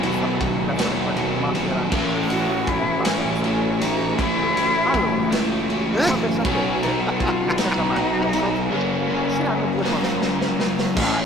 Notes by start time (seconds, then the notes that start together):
Already playing: D#2 B2 D#3 F#3 B3 D#4 D#5 B5
0.01 B2 D#3 F#3 B3 F#4, ride
0.22 B2
0.41 A#3, kick, ride
0.59 D#2
0.77 B2 D#3 F#3 A#3 B3 D#4 F#4, snare, ride
1.15 B2 D#3 F#3 B3 F#4, ride
1.53 A#1 B2 D#3 F#3 B3 F#4, ride
1.91 A1 A2 E3 A3 C#4 E4 A4 C#5 C#6, kick, crash
2.29 A2 E3 A3 C#4 E4 F#4, ride
2.49 A2
2.67 E4, kick, ride
3.05 A2 E3 A3 C#4 E4, snare, ride
3.24 A1
3.43 A2 E3 A3 C#4 E4, ride
3.80 A2 E3 A3 C#4 D#4 E4, ride
4.17 A2 E3 A3 C#4 E4, kick, ride
4.38 C#2
4.55 A2 E3 A3 C#4 E4, ride
4.76 A2
4.94 kick, ride
5.15 C#2
5.31 A2 E3 A3 C#4 E4, snare, ride
5.68 A2 E3 A3 C#4 E4, ride
6.06 F#1 A2 E3 A3 C#4 E4, ride
6.43 B1 B2 F#3 B3 C#4 B4 D#5 B5, kick, ride
6.47 D#4
6.82 B2 F#3 B3 D#4, ride
7.03 B2
7.17 F4, kick, ride
7.57 B2 F#3 B3 D#4, snare, ride
7.78 B1
7.96 B2 F#3 B3 D#4, ride
8.33 B2 F#3 B3 D#4, ride
8.70 F#2 C#3 F#3 A#3 C#4 C#5 F5 A#5
9.07 F#2 C#3 F#3 A#3 C#4
9.83 F#2 C#3 F#3 A#3 C#4, snare
10.03 snare
10.22 F#2 C#3 F#3 A#3 C#4, snare
10.41 snare
10.59 F#2 C#3 F#3 A#3 C#4, snare
10.79 snare
10.96 A1 A2 E3 A3 C#4 E4 A4 C#5 C#6, kick, crash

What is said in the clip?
mi sta facendo incazzare parecchio, ma che era anche contata questa cosa. Allora, come Eh? ben sapete, in casa Microsoft usciranno due console. La